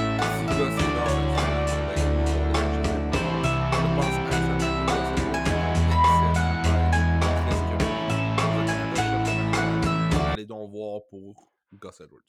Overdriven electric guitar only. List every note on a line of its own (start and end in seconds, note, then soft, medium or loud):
0.00 0.77 A2 medium
0.00 0.78 E3 medium
0.00 0.78 A3 medium
0.00 0.78 C#4 medium
0.00 0.79 A4 medium
0.79 3.10 D3 medium
0.79 3.11 A3 medium
0.79 3.12 D4 medium
0.79 3.12 F#4 medium
3.12 5.44 C3 medium
3.12 5.47 E3 medium
3.12 5.45 G3 medium
3.12 5.45 C4 medium
3.12 5.49 E4 medium
5.46 7.77 E2 medium
5.46 7.77 B2 medium
5.46 7.80 E3 medium
5.46 7.78 G#3 medium
5.46 7.79 B3 medium
5.46 7.82 E4 medium
7.79 10.10 A2 medium
7.79 10.10 E3 medium
7.79 10.11 A3 medium
7.79 10.12 C#4 medium
7.83 10.13 E4 medium
10.10 10.35 D3 medium
10.10 10.35 A3 medium
10.10 10.35 D4 medium
10.10 10.35 F#4 medium